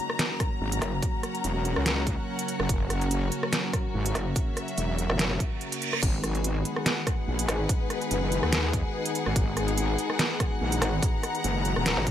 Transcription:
0.00 5.99 C#3 medium
0.00 5.99 F#3 medium
0.00 5.99 A#3 medium
0.00 7.36 C#4 medium
0.00 1.01 D#4 medium
0.00 5.99 F#4 medium
0.00 6.69 F#4 medium
0.00 5.99 A#4 medium
0.00 6.03 A#5 medium
0.10 cross-stick medium
0.19 snare loud
0.19 closed hi-hat medium
0.40 kick loud
0.40 cross-stick medium
0.40 closed hi-hat soft
0.61 0.80 G#1 loud
0.72 closed hi-hat medium
0.82 1.01 F#1 loud
0.82 cross-stick medium
0.82 closed hi-hat medium
1.02 kick loud
1.02 closed hi-hat medium
1.16 4.12 F#5 medium
1.23 cross-stick medium
1.23 closed hi-hat soft
1.35 closed hi-hat soft
1.44 1.75 E1 loud
1.44 closed hi-hat medium
1.65 closed hi-hat medium
1.76 2.16 C#2 medium
1.76 cross-stick medium
1.86 snare loud
1.86 closed hi-hat medium
2.07 kick loud
2.07 closed hi-hat soft
2.39 closed hi-hat medium
2.48 closed hi-hat medium
2.60 2.68 F#1 loud
2.60 cross-stick medium
2.69 3.30 F#1 loud
2.69 kick loud
2.69 closed hi-hat medium
2.90 cross-stick medium
2.90 closed hi-hat soft
3.01 closed hi-hat soft
3.11 closed hi-hat medium
3.32 closed hi-hat medium
3.43 cross-stick medium
3.53 snare loud
3.53 closed hi-hat medium
3.73 kick loud
3.73 cross-stick medium
3.73 closed hi-hat soft
3.94 4.14 G#1 loud
3.99 6.03 E5 medium
4.06 closed hi-hat medium
4.15 4.34 F#1 loud
4.15 cross-stick medium
4.15 closed hi-hat medium
4.36 kick loud
4.36 closed hi-hat medium
4.57 cross-stick medium
4.57 closed hi-hat medium
4.68 closed hi-hat soft
4.78 5.08 E1 medium
4.78 closed hi-hat medium
4.98 closed hi-hat medium
5.10 5.39 F#1 medium
5.10 cross-stick medium
5.19 snare loud
5.19 closed hi-hat medium
5.19 reverse cymbal medium
5.40 kick loud
5.40 closed hi-hat medium
5.61 closed hi-hat soft
5.72 closed hi-hat medium
5.82 closed hi-hat medium
5.93 cross-stick medium
6.03 6.64 G#1 loud
6.03 12.10 D#3 medium
6.03 12.10 G#3 medium
6.03 12.10 B3 medium
6.03 12.10 D#4 medium
6.03 12.10 F#4 medium
6.03 12.10 B4 medium
6.03 kick loud
6.03 closed hi-hat medium
6.03 crash medium
6.22 12.10 G#4 medium
6.22 cross-stick medium
6.22 closed hi-hat medium
6.35 closed hi-hat soft
6.44 closed hi-hat medium
6.62 10.15 B4 medium
6.62 closed hi-hat medium
6.69 12.10 F#5 medium
6.76 cross-stick medium
6.86 snare loud
6.86 closed hi-hat medium
7.07 kick loud
7.07 cross-stick medium
7.07 closed hi-hat medium
7.28 7.47 A#1 loud
7.39 closed hi-hat medium
7.48 7.68 G#1 loud
7.48 cross-stick medium
7.48 closed hi-hat medium
7.69 kick loud
7.69 closed hi-hat medium
7.90 cross-stick soft
7.90 closed hi-hat medium
8.01 closed hi-hat soft
8.11 8.41 F#1 loud
8.11 closed hi-hat medium
8.32 closed hi-hat medium
8.43 8.83 D#2 medium
8.43 cross-stick medium
8.53 snare loud
8.53 closed hi-hat medium
8.73 kick loud
8.73 closed hi-hat medium
9.06 closed hi-hat medium
9.15 closed hi-hat medium
9.26 9.34 G#1 loud
9.26 cross-stick medium
9.36 9.97 G#1 medium
9.36 kick loud
9.36 closed hi-hat medium
9.57 cross-stick soft
9.57 closed hi-hat medium
9.68 closed hi-hat soft
9.78 closed hi-hat medium
9.98 12.10 A#5 medium
9.98 closed hi-hat medium
10.10 cross-stick medium
10.19 snare loud
10.19 closed hi-hat medium
10.40 kick loud
10.40 cross-stick medium
10.40 closed hi-hat medium
10.61 10.80 A#1 medium
10.72 closed hi-hat medium
10.82 11.01 G#1 medium
10.82 cross-stick medium
10.82 closed hi-hat medium
11.03 kick loud
11.03 closed hi-hat medium
11.23 cross-stick soft
11.23 closed hi-hat medium
11.35 closed hi-hat soft
11.44 11.75 F#1 loud
11.44 closed hi-hat medium
11.65 closed hi-hat medium
11.76 11.95 D#1 medium
11.76 cross-stick medium
11.86 snare loud
11.86 closed hi-hat medium
11.97 12.10 G#1 loud
12.07 kick loud
12.07 closed hi-hat soft

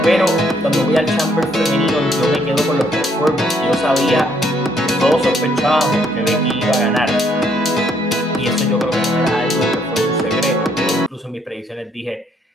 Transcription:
0.00 0.36 G#3 medium
0.00 1.85 B4 medium
0.04 3.70 E3 medium
0.04 1.87 G#3 medium
0.04 1.87 B3 medium
0.04 0.36 B3 medium
0.04 0.36 E4 medium
0.04 1.87 G#4 medium
0.04 0.36 B4 medium
0.04 kick loud
0.27 open hi-hat loud
0.38 0.50 G#3 medium
0.38 0.50 B3 medium
0.38 0.50 E4 medium
0.38 0.50 B4 medium
0.50 kick loud
0.73 0.80 G#3 medium
0.73 0.80 B3 medium
0.73 0.81 E4 medium
0.73 0.81 B4 medium
0.73 open hi-hat loud
0.96 kick loud
1.07 1.15 G#3 medium
1.07 1.15 B3 medium
1.07 1.15 E4 medium
1.07 1.15 C#5 medium
1.19 open hi-hat loud
1.43 kick loud
1.53 1.86 G#3 medium
1.53 1.86 B3 medium
1.53 1.86 E4 medium
1.53 1.86 C#5 medium
1.66 open hi-hat medium
1.88 2.20 F#3 medium
1.88 3.71 A3 medium
1.88 2.21 C#4 medium
1.88 3.72 C#4 medium
1.88 2.21 E4 medium
1.88 5.54 F#4 medium
1.88 3.72 A4 medium
1.88 2.21 A4 medium
1.88 kick loud
2.12 open hi-hat loud
2.23 2.34 F#3 medium
2.23 2.34 C#4 medium
2.23 2.35 E4 medium
2.23 2.35 A4 medium
2.35 kick loud
2.57 2.65 F#3 medium
2.57 2.65 C#4 medium
2.57 2.65 E4 medium
2.57 2.65 A4 loud
2.57 open hi-hat loud
2.81 kick loud
2.92 2.99 F#3 medium
2.92 3.00 C#4 medium
2.92 3.00 E4 medium
2.92 3.00 B4 medium
3.04 open hi-hat loud
3.27 kick loud
3.38 3.70 F#3 medium
3.38 3.71 C#4 medium
3.38 3.71 E4 medium
3.38 3.71 B4 medium
3.50 open hi-hat medium
3.73 5.56 C#3 medium
3.73 4.05 F#3 medium
3.73 5.56 F#3 medium
3.73 9.23 B3 medium
3.73 4.05 B3 medium
3.73 4.05 C#4 medium
3.73 9.23 B4 medium
3.73 4.06 B4 medium
3.73 kick loud
3.96 open hi-hat loud
4.08 4.19 F#3 medium
4.08 4.19 B3 medium
4.08 4.19 C#4 medium
4.08 4.20 B4 medium
4.19 kick loud
4.42 4.49 F#3 medium
4.42 4.50 B3 medium
4.42 4.50 C#4 medium
4.42 4.50 B4 loud
4.42 open hi-hat loud
4.66 kick loud
4.77 4.84 F#3 medium
4.77 4.84 B3 medium
4.77 4.84 C#4 medium
4.77 4.85 C#5 medium
4.88 4.95 F#3 medium
4.88 4.96 B3 medium
4.88 4.96 C#4 medium
4.88 4.96 B4 medium
4.88 open hi-hat medium
5.00 5.07 F#3 medium
5.00 5.07 B3 medium
5.00 5.07 C#4 medium
5.00 5.08 B4 medium
5.12 kick loud
5.23 5.30 F#3 medium
5.23 5.30 B3 medium
5.23 5.30 C#4 medium
5.23 5.31 B4 medium
5.35 open hi-hat medium
5.57 7.41 D#3 medium
5.57 5.90 G#3 medium
5.57 7.41 G#3 medium
5.57 5.90 B3 medium
5.57 5.90 D#4 medium
5.57 9.23 G#4 medium
5.57 5.90 B4 medium
5.57 kick loud
5.81 open hi-hat loud
5.92 6.04 G#3 medium
5.92 6.04 B3 medium
5.92 6.04 D#4 medium
5.92 6.04 B4 medium
6.04 kick loud
6.27 6.34 G#3 medium
6.27 6.34 B3 medium
6.27 6.34 D#4 medium
6.27 6.35 B4 medium
6.27 open hi-hat medium
6.50 kick loud
6.61 6.69 G#3 medium
6.61 6.69 B3 medium
6.61 6.69 D#4 medium
6.61 6.69 C#5 medium
6.73 open hi-hat medium
6.96 kick loud
7.07 7.40 G#3 medium
7.07 7.40 B3 medium
7.07 7.40 D#4 medium
7.07 7.40 C#5 medium
7.20 open hi-hat loud
7.42 11.06 E3 medium
7.42 7.74 G#3 medium
7.42 9.25 G#3 medium
7.42 7.74 B3 medium
7.42 7.75 E4 medium
7.42 7.75 B4 medium
7.42 kick loud
7.66 open hi-hat medium
7.76 7.88 G#3 medium
7.76 7.88 B3 medium
7.76 7.89 E4 medium
7.76 7.89 B4 medium
7.89 kick loud
8.11 8.19 G#3 medium
8.11 8.19 B3 medium
8.11 8.19 E4 medium
8.11 8.19 B4 loud
8.11 open hi-hat medium
8.35 kick loud
8.46 8.53 G#3 medium
8.46 8.53 B3 medium
8.46 8.54 E4 medium
8.46 8.54 C#5 medium
8.58 open hi-hat medium
8.81 kick loud
8.92 9.24 G#3 medium
8.92 9.24 B3 medium
8.92 9.25 E4 medium
8.92 9.25 C#5 medium
9.04 open hi-hat medium
9.26 9.59 F#3 medium
9.26 11.06 A3 medium
9.26 11.06 C#4 medium
9.26 9.59 C#4 medium
9.26 9.59 E4 medium
9.26 11.06 F#4 medium
9.26 9.59 A4 medium
9.26 11.06 C#5 medium
9.26 kick loud
9.50 open hi-hat medium
9.61 9.73 F#3 medium
9.61 9.73 C#4 medium
9.61 9.73 E4 medium
9.61 9.73 A4 medium
9.73 kick loud
9.96 10.03 F#3 medium
9.96 10.03 C#4 medium
9.96 10.04 E4 medium
9.96 10.04 A4 loud
9.96 open hi-hat medium
10.20 kick loud
10.31 10.38 F#3 medium
10.31 10.38 C#4 medium
10.31 10.38 E4 medium
10.31 10.39 B4 medium
10.43 open hi-hat medium
10.66 kick loud
10.77 11.06 F#3 medium
10.77 11.06 C#4 medium
10.77 11.06 E4 medium
10.77 11.06 B4 medium
10.89 open hi-hat medium

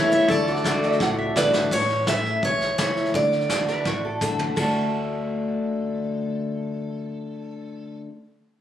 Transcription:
0.00 0.16 E1 medium
0.00 0.25 E2 medium
0.00 0.27 E3 medium
0.00 0.27 A3 medium
0.00 0.27 C#4 loud
0.00 0.27 E4 medium
0.00 0.28 E4 loud
0.00 0.10 A4 medium
0.00 0.28 A4 medium
0.00 0.11 C#5 medium
0.00 0.28 C#5 medium
0.11 0.28 C#5 medium
0.11 0.31 E5 medium
0.11 snare soft
0.19 snare soft
0.28 0.58 D2 loud
0.28 0.63 D3 medium
0.28 0.53 E4 medium
0.28 1.70 A4 medium
0.28 1.32 A4 medium
0.28 0.50 C#5 medium
0.28 1.37 D5 loud
0.28 kick loud
0.28 snare soft
0.47 1.71 D5 medium
0.47 snare soft
0.53 1.70 F#4 medium
0.53 snare soft
0.64 0.95 D2 medium
0.64 0.98 D3 medium
0.64 0.99 A3 medium
0.64 0.99 D4 loud
0.64 0.99 F#4 loud
0.64 kick medium
0.64 snare loud
0.64 hi-hat pedal medium
0.83 1.01 E5 medium
0.83 snare soft
0.92 snare soft
1.00 1.31 C#2 medium
1.00 1.68 A2 medium
1.00 1.18 F#5 medium
1.00 kick loud
1.00 snare medium
1.18 1.36 E5 medium
1.36 1.66 B1 medium
1.36 1.70 D3 medium
1.36 1.70 A3 medium
1.36 1.71 D4 loud
1.36 1.71 F#4 medium
1.36 1.73 B4 medium
1.36 1.54 D5 loud
1.36 kick medium
1.36 snare medium
1.36 hi-hat pedal medium
1.53 snare medium
1.71 2.30 A1 medium
1.71 2.40 A2 medium
1.71 2.05 C#5 loud
1.71 kick loud
1.71 snare soft
1.71 crash medium
1.80 snare soft
1.90 snare soft
2.07 2.41 E3 medium
2.07 2.42 A3 medium
2.07 2.42 C#4 medium
2.07 2.42 E4 medium
2.07 2.44 E5 loud
2.07 kick medium
2.07 snare medium
2.07 hi-hat pedal medium
2.25 snare soft
2.43 2.73 B1 medium
2.43 3.11 E2 medium
2.43 2.77 C#5 medium
2.43 kick loud
2.43 snare soft
2.61 snare soft
2.78 3.09 C#2 medium
2.78 3.12 E3 medium
2.78 3.13 A3 medium
2.78 3.13 C#4 medium
2.78 3.13 E4 medium
2.78 3.15 C#5 medium
2.78 kick medium
2.78 snare loud
2.78 hi-hat pedal medium
2.96 snare soft
3.05 snare soft
3.14 3.73 D2 medium
3.14 3.49 D3 medium
3.14 4.18 D5 loud
3.14 kick loud
3.14 snare soft
3.32 snare soft
3.40 snare soft
3.49 3.84 D3 medium
3.49 3.85 A3 medium
3.49 3.85 D4 medium
3.49 3.85 F#4 medium
3.49 kick medium
3.49 snare loud
3.49 hi-hat pedal medium
3.68 3.86 B4 loud
3.68 snare soft
3.85 4.44 A1 medium
3.85 4.54 A2 medium
3.85 4.04 F#4 medium
3.85 kick loud
3.85 snare medium
4.05 4.21 A4 medium
4.21 4.55 D3 medium
4.21 4.56 A3 medium
4.21 4.56 D4 medium
4.21 4.56 F#4 medium
4.21 4.39 A4 medium
4.21 kick medium
4.21 hi-hat pedal medium
4.21 mid tom medium
4.39 floor tom medium
4.56 7.97 D2 medium
4.56 8.06 D3 medium
4.56 8.08 A3 medium
4.56 8.09 D4 medium
4.56 8.10 F#4 medium
4.56 7.97 A4 medium
4.56 kick medium
4.56 crash medium

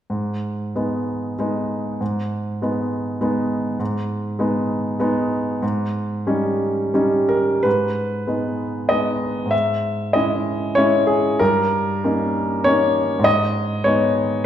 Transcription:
0.10 0.72 G#2 soft
0.76 1.35 G#3 soft
0.76 1.35 B3 soft
0.76 1.35 D#4 soft
1.39 1.97 G#3 soft
1.39 1.97 B3 soft
1.39 1.97 D#4 soft
2.01 2.60 G#2 soft
2.62 3.18 G#3 soft
2.62 3.18 B3 soft
2.62 3.18 D#4 soft
3.21 3.76 G#3 soft
3.21 3.76 B3 soft
3.21 3.77 D#4 soft
3.79 4.37 G#2 medium
4.39 4.96 G#3 soft
4.39 4.96 B3 soft
4.39 4.96 D#4 soft
5.00 5.58 G#3 soft
5.00 5.59 B3 soft
5.00 5.59 D#4 medium
5.62 6.25 G#2 medium
6.27 6.90 G3 soft
6.27 6.90 C#4 soft
6.27 6.91 D#4 soft
6.94 7.61 G3 soft
6.94 7.62 C#4 soft
6.94 7.62 D#4 soft
7.29 7.64 A#4 medium
7.63 8.25 G#2 soft
7.63 8.89 B4 medium
8.27 8.86 G#3 soft
8.27 8.86 B3 soft
8.27 8.87 D#4 soft
8.89 9.48 G#3 soft
8.89 9.48 B3 soft
8.89 9.49 D#4 soft
8.89 9.52 D#5 medium
9.46 10.09 G#2 soft
9.51 10.14 E5 medium
10.13 10.73 G#3 soft
10.13 10.73 C#4 soft
10.13 10.73 E4 soft
10.13 10.76 D#5 medium
10.75 11.36 G#3 soft
10.75 11.37 C#4 soft
10.75 11.37 E4 soft
10.75 11.08 C#5 medium
11.07 11.39 G#4 medium
11.39 12.03 G2 medium
11.39 12.66 A#4 medium
12.04 12.62 A#3 soft
12.04 12.62 C#4 soft
12.04 12.62 D#4 soft
12.64 13.21 A#3 soft
12.64 13.22 C#4 soft
12.64 13.22 D#4 soft
12.64 13.25 C#5 medium
13.19 13.81 G#2 medium
13.24 13.85 D#5 medium
13.84 14.42 G#3 soft
13.84 14.42 B3 soft
13.84 14.42 D#4 soft
13.84 14.45 C#5 medium

